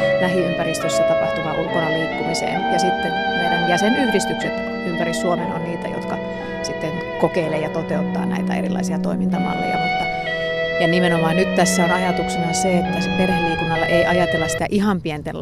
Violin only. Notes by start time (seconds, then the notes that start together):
Already playing: E5
0.37 D#5
0.83 C#5
1.70 E5
2.12 F#5
2.56 G5
4.41 E5
5.38 B4
9.34 F#5
10.26 E5
11.15 D#5
11.60 E5
12.04 F#5
12.87 G#5
13.76 E5